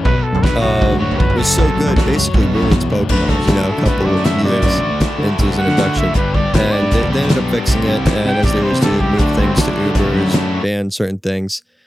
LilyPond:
<<
  \new Staff \with { instrumentName = "Trumpet" } { \time 4/4 \key b \minor \tempo 4 = 158 b'8 a'8 b'8 fis'4 fis'8 b'8 a'8~ | a'4. r2 r8 | \key d \mixolydian b'8 a'4 a'8 b'8 d''8 e''8 d''8~ | d''4. r4 fis''4 e''8 |
b'8 d''8 b'8 d''4 r4. | r4. g''8 d''8 c''8 a'8 g'8 | d'8 c'8 d'4 r2 | }
  \new Staff \with { instrumentName = "Overdriven electric guitar" } { \time 4/4 \key b \minor b,4 d'8 cis''8 fis'8 cis''8 fis'8 fis8 | fis4 fis'8 cis''8 b,8 cis''8 fis'8 d'8 | \key d \mixolydian <d a d' fis'>8 <a d' fis'>8 <d a d' fis'>8 <a d' fis'>8 <d a d' fis'>8 <a d' fis'>8 <d a d' fis'>4 | <d a d' fis'>8 <a d' fis'>8 <d a d' fis'>8 <a d' fis'>8 <d a d' fis'>8 <a d' fis'>8 <d a d' fis'>4 |
<g, d g b d' g'>8 <g b d' g'>8 <g b d' g'>8 <g b d' g'>8 <g, d g b d' g'>8 <g b d' g'>8 <g b d' g'>4 | <c e g e' g'>8 <g e' g'>8 <e g e' g'>8 <g e' g'>8 <c e g e' g'>8 <g e' g'>8 <e g e' g'>4 | <d fis a d' fis'>8 <a d' fis'>8 <fis a d' fis'>8 <a d' fis'>8 <d fis a d' fis'>8 <a d' fis'>8 <fis a d' fis'>4 | }
  \new Staff \with { instrumentName = "Overdriven electric guitar" } { \clef bass \time 4/4 \key b \minor <b, fis b>8 <b, fis>8 <b, fis b>8 <b, fis>8 <b, fis>8 <b, fis b>8 <b, fis>8 <fis, cis fis>8 | <fis, cis fis>8 <fis, cis>8 <fis, cis fis>8 <fis, cis>8 <b, fis b>8 <b, fis b>8 <b, fis>8 <b, fis>8 | \key d \mixolydian d8 fis'8 e'8 d8 a8 fis'8 e'8 d8 | d8 fis'8 e'8 d8 a8 fis'8 e'8 d8 |
g,8 g'8 d'8 g8 b8 g'8 d'8 g8 | c8 e'8 d'8 g8 c'8 e'8 d'8 g8 | d8 e'8 d'8 fis8 a8 e'8 d'8 fis8 | }
  \new Staff \with { instrumentName = "Fingered electric bass" } { \clef bass \time 4/4 \key b \minor b,,8 r16 fis,8 r16 b,,8. d,8. g,,8 fis,,8~ | fis,,8 a,,8 r16 cis,8. b,,8 fis,8 e,8 d,8 | \key d \mixolydian d,4 d,8 r16 d16 r16 c,16 fis,4. | fis,8 a,,16 d,8 r16 d16 r16 c,8 r16 d8 d8. |
g,,4 g,,8 r16 g,16 r16 e,,16 b,,4. | c,8 g,16 c,8 r16 c16 r16 a,,8 r16 c8 cis,8. | d,4 d,8 r16 d16 r16 c,16 fis,4. | }
  \new DrumStaff \with { instrumentName = "Drums" } \drummode { \time 4/4 <bd tomfh>8. tomfh16 <bd sn>16 tomfh16 toml8 <bd tomfh>16 toml8 tomfh16 <bd toml>16 tomfh8. | <bd tomfh>8. tomfh16 <bd sn>16 tomfh16 toml8 <bd tomfh>16 toml8 tomfh16 <bd sn toml>16 tomfh16 toml8 | <cymc bd>8 <bd sn>8 <hh bd sn>4 <hh bd>8. sn16 <hh sn>4 | <hh bd>4 <hh bd sn>4 <hh bd>8. sn16 <hh sn>8 bd8 |
<hh bd>8 bd8 <hh bd sn>4 <hh bd>8. sn16 <hh sn>4 | <hh bd>4 <hh bd sn>4 <hh bd>8. sn16 <hh sn>8 bd8 | <hh bd>8 bd8 <hh bd sn>4 <hh bd>8. sn16 <hh sn>4 | }
>>